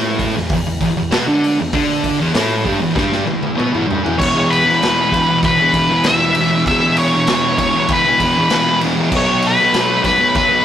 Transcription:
0.00 0.34 A2 loud
0.00 0.35 A3 loud
0.19 kick medium
0.19 open hi-hat medium
0.36 0.50 E2 medium
0.36 snare soft
0.49 0.66 E2 medium
0.49 kick loud
0.49 open hi-hat medium
0.67 0.81 E2 medium
0.81 0.96 E2 medium
0.81 kick medium
0.81 open hi-hat medium
0.97 1.11 E2 medium
1.11 1.25 B2 loud
1.11 1.25 B3 loud
1.11 snare loud
1.11 open hi-hat medium
1.27 1.56 D3 medium
1.27 1.57 D4 loud
1.44 open hi-hat medium
1.59 1.73 E2 medium
1.72 2.17 D3 loud
1.72 2.18 D4 loud
1.72 kick loud
1.72 open hi-hat medium
1.89 snare soft
2.04 kick medium
2.04 open hi-hat medium
2.19 2.33 E2 medium
2.19 2.34 E3 loud
2.33 2.63 A2 loud
2.33 2.64 A3 loud
2.33 snare loud
2.33 open hi-hat medium
2.65 2.79 G2 medium
2.65 2.80 G3 medium
2.65 kick medium
2.65 open hi-hat medium
2.81 2.93 E2 loud
2.81 2.95 E3 medium
2.94 3.24 G2 medium
2.94 3.25 G3 loud
2.94 kick loud
2.94 snare medium
3.12 snare medium
3.26 3.56 E2 medium
3.26 3.56 E3 loud
3.26 high tom medium
3.43 high tom medium
3.56 3.71 B2 medium
3.56 3.71 B3 loud
3.56 mid tom medium
3.72 3.87 E2 medium
3.72 3.87 E3 medium
3.72 mid tom medium
3.87 4.02 G2 medium
3.87 4.03 G3 medium
3.87 floor tom loud
4.04 4.17 E2 medium
4.04 4.18 E3 loud
4.04 floor tom loud
4.18 4.81 E2 medium
4.18 4.36 B2 loud
4.18 4.34 E3 loud
4.18 4.50 C#5 loud
4.18 kick loud
4.18 crash loud
4.34 4.67 B2 medium
4.34 4.65 E3 medium
4.50 5.38 B4 loud
4.50 ride medium
4.65 4.81 B2 medium
4.65 4.83 E3 medium
4.65 snare soft
4.81 5.11 E2 loud
4.81 5.12 B2 loud
4.81 5.15 E3 loud
4.81 snare loud
4.81 ride loud
5.12 5.58 E2 medium
5.12 5.30 B2 medium
5.12 5.26 E3 medium
5.12 kick medium
5.12 ride medium
5.27 5.60 B2 medium
5.27 5.57 E3 medium
5.43 6.07 B4 loud
5.43 kick loud
5.43 ride loud
5.58 5.75 B2 medium
5.58 5.77 E3 medium
5.73 6.03 E2 medium
5.73 5.91 B2 medium
5.73 kick medium
5.73 ride medium
5.78 5.88 E3 medium
5.89 6.05 B2 medium
5.89 6.06 E3 medium
6.04 6.36 E2 medium
6.04 6.38 B2 loud
6.04 6.39 E3 loud
6.04 6.63 E5 loud
6.04 snare loud
6.04 ride loud
6.35 6.66 E2 medium
6.35 ride medium
6.39 6.55 B2 medium
6.39 6.51 E3 medium
6.52 6.70 E3 medium
6.56 6.68 B2 medium
6.66 7.12 E2 loud
6.66 6.86 B2 loud
6.66 6.98 E5 loud
6.66 kick loud
6.66 ride loud
6.71 6.82 E3 loud
6.84 7.16 B2 medium
6.84 7.12 E3 medium
6.97 7.57 C#5 loud
6.97 ride medium
7.13 7.28 B2 medium
7.13 7.29 E3 medium
7.13 snare soft
7.27 7.57 E2 loud
7.27 7.59 B2 loud
7.27 7.61 E3 loud
7.27 snare loud
7.27 ride loud
7.58 8.04 E2 medium
7.58 7.76 B2 medium
7.58 7.90 C#5 medium
7.58 kick medium
7.58 ride medium
7.62 7.72 E3 medium
7.73 8.08 B2 medium
7.73 8.04 E3 medium
7.88 8.79 B4 medium
7.88 kick loud
7.88 ride loud
8.05 8.22 B2 medium
8.05 8.23 E3 medium
8.20 8.48 E2 medium
8.20 8.38 B2 medium
8.20 8.35 E3 medium
8.20 kick medium
8.20 ride medium
8.36 8.50 B2 medium
8.36 8.51 E3 medium
8.49 8.80 E2 loud
8.49 8.82 B2 loud
8.49 8.83 E3 loud
8.49 snare loud
8.49 ride loud
8.81 9.10 E2 medium
8.81 8.98 B2 medium
8.81 8.94 E3 medium
8.81 ride medium
8.95 9.09 B2 medium
8.95 9.09 E3 medium
9.10 9.57 B2 medium
9.10 9.30 F#3 loud
9.10 kick loud
9.10 crash loud
9.15 9.26 B3 loud
9.15 9.45 C#5 medium
9.27 9.58 B3 medium
9.31 9.62 F#3 medium
9.42 ride medium
9.47 10.02 B4 loud
9.59 9.76 B3 medium
9.59 snare soft
9.63 9.74 F#3 medium
9.73 10.01 B2 loud
9.73 10.04 F#3 loud
9.73 snare loud
9.73 ride loud
9.77 10.06 B3 loud
10.02 10.49 B2 medium
10.02 10.20 F#3 medium
10.02 10.35 B4 medium
10.02 kick medium
10.02 ride medium
10.07 10.17 B3 medium
10.18 10.51 F#3 medium
10.18 10.48 B3 medium
10.35 10.65 B4 loud
10.35 kick loud
10.35 ride loud
10.49 10.65 F#3 medium
10.49 10.65 B3 medium

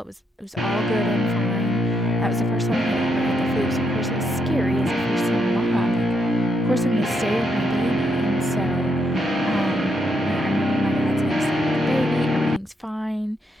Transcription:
0.57 2.70 A#2 soft
0.57 2.72 F3 soft
0.57 2.71 A#3 soft
0.57 2.71 D4 soft
0.57 2.74 F4 soft
0.57 2.72 A#4 soft
2.72 4.85 F2 medium
2.72 4.85 C3 soft
2.72 4.86 F3 soft
2.72 4.86 G#3 soft
2.72 4.86 C4 medium
2.72 4.86 F4 soft
4.87 6.99 A#2 soft
4.87 7.00 F3 medium
4.87 7.00 A#3 medium
4.87 7.00 D4 medium
4.87 7.00 F4 medium
4.87 7.01 A#4 medium
7.02 9.14 F2 medium
7.02 9.14 C3 medium
7.02 9.14 F3 medium
7.02 9.14 G#3 medium
7.02 9.15 C4 medium
7.02 9.15 F4 medium
9.15 11.28 C2 medium
9.15 11.28 G2 medium
9.15 11.28 C3 medium
9.15 11.28 G3 medium
9.15 11.31 A#3 medium
9.15 11.29 D#4 medium
11.29 12.56 D#2 medium
11.29 12.56 A#2 medium
11.29 12.56 D#3 medium
11.29 12.56 G3 medium
11.29 12.56 A#3 medium
11.29 12.56 D4 medium

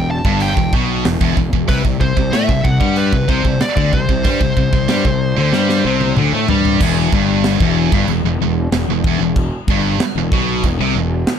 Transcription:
0.00 0.23 E1 medium
0.00 0.19 E2 medium
0.00 0.10 G5 loud
0.11 0.42 A5 medium
0.25 0.55 G1 medium
0.25 0.56 G2 medium
0.25 kick loud
0.40 0.72 G5 medium
0.40 open hi-hat medium
0.57 0.72 E1 medium
0.57 0.73 E2 medium
0.57 kick loud
0.73 1.03 B1 medium
0.73 1.05 B2 loud
0.73 kick loud
1.05 1.20 E1 medium
1.05 1.20 E2 medium
1.05 snare loud
1.05 open hi-hat medium
1.21 1.36 E1 loud
1.21 1.36 E2 loud
1.21 kick loud
1.37 1.52 E1 medium
1.37 1.52 E2 medium
1.37 kick medium
1.53 1.68 E1 medium
1.53 1.69 E2 medium
1.53 kick medium
1.69 1.84 C2 medium
1.69 1.84 C3 loud
1.69 1.77 B4 medium
1.69 kick loud
1.69 open hi-hat medium
1.85 2.00 C2 medium
1.85 2.00 C3 medium
1.85 kick medium
2.01 2.16 C2 medium
2.01 2.15 C3 medium
2.01 2.34 C5 medium
2.01 kick medium
2.17 2.32 C2 medium
2.17 2.33 C3 medium
2.17 kick medium
2.32 2.48 A2 loud
2.32 2.48 A3 medium
2.32 2.66 E5 loud
2.32 snare medium
2.32 open hi-hat medium
2.49 2.64 C2 medium
2.49 2.62 C3 medium
2.49 kick medium
2.63 2.80 C2 medium
2.63 2.80 C3 medium
2.63 2.98 F#5 medium
2.63 kick loud
2.80 3.11 G2 loud
2.80 3.12 G3 medium
2.80 kick loud
2.96 3.29 B4 medium
2.96 open hi-hat medium
3.12 3.28 C2 medium
3.12 3.27 C3 medium
3.12 kick loud
3.28 3.44 C2 medium
3.28 3.43 C3 loud
3.28 3.59 C5 medium
3.28 kick loud
3.44 3.60 C2 medium
3.44 3.60 C3 medium
3.44 kick medium
3.61 3.91 D5 medium
3.61 muted distorted electric guitar stroke medium
3.61 muted fingered electric bass stroke soft
3.61 snare loud
3.61 open hi-hat soft
3.76 3.92 D2 medium
3.76 3.92 D3 loud
3.76 kick loud
3.93 4.08 C2 medium
3.93 4.08 C3 medium
3.93 6.13 C5 medium
3.93 kick medium
4.09 4.24 C2 medium
4.09 4.25 C3 medium
4.09 kick medium
4.24 4.40 G2 loud
4.24 4.40 G3 loud
4.24 kick loud
4.24 open hi-hat medium
4.41 4.56 C2 medium
4.41 4.56 C3 medium
4.41 kick loud
4.57 4.72 C2 medium
4.57 4.72 C3 medium
4.57 kick medium
4.73 4.88 C2 medium
4.73 4.89 C3 medium
4.73 kick medium
4.89 5.04 G2 medium
4.89 5.04 G3 loud
4.89 snare loud
4.89 open hi-hat medium
5.05 5.35 C2 medium
5.05 5.31 C3 medium
5.05 kick medium
5.37 5.52 D2 medium
5.37 5.52 D3 loud
5.52 5.82 G2 medium
5.52 5.84 G3 medium
5.52 snare medium
5.69 snare medium
5.85 6.15 C2 medium
5.85 6.16 C3 loud
6.01 high tom medium
6.17 6.32 D2 medium
6.17 6.32 D3 loud
6.17 mid tom medium
6.33 6.48 A2 medium
6.33 6.48 A3 loud
6.48 6.79 G2 medium
6.48 6.80 G3 medium
6.48 floor tom medium
6.65 floor tom medium
6.80 7.10 E1 medium
6.80 7.12 E2 loud
6.80 kick loud
6.80 crash loud
6.80 china medium
7.12 7.57 G1 medium
7.12 7.60 G2 medium
7.12 kick loud
7.44 snare loud
7.44 china medium
7.60 7.90 E1 loud
7.60 7.92 E2 loud
7.60 kick loud
7.92 8.07 G1 medium
7.92 8.08 G2 loud
7.92 kick loud
8.08 8.23 E1 medium
8.08 8.23 E2 medium
8.08 china medium
8.24 8.39 E1 medium
8.24 8.40 E2 medium
8.41 8.70 E1 medium
8.41 8.66 E2 medium
8.72 8.87 E1 medium
8.72 8.87 E2 medium
8.72 snare loud
8.72 china medium
8.88 9.03 E1 medium
8.88 9.03 E2 medium
9.04 9.19 E1 medium
9.04 9.19 E2 medium
9.04 kick loud
9.21 9.50 E1 medium
9.21 9.46 E2 medium
9.36 kick loud
9.36 china medium
9.68 9.97 G1 loud
9.68 9.99 G2 medium
9.68 kick loud
10.00 muted distorted electric guitar stroke medium
10.00 muted fingered electric bass stroke soft
10.00 snare loud
10.00 china medium
10.16 10.30 E1 medium
10.16 10.32 E2 medium
10.32 10.61 B1 loud
10.32 10.63 B2 loud
10.32 kick loud
10.63 10.78 E1 medium
10.63 10.79 E2 medium
10.63 kick medium
10.63 china medium
10.79 10.95 C2 loud
10.79 10.94 C3 loud
10.95 11.25 E1 medium
10.95 11.21 E2 medium
11.27 snare loud
11.27 china medium

